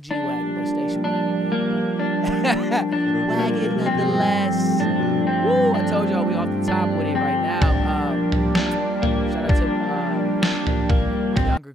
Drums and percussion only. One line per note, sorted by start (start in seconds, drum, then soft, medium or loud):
7.62 kick medium
7.62 floor tom medium
8.32 floor tom medium
8.55 snare medium
9.03 floor tom medium
9.49 kick medium
10.43 snare loud
10.67 floor tom medium
10.90 kick medium
10.90 floor tom medium
11.37 kick loud
11.37 floor tom medium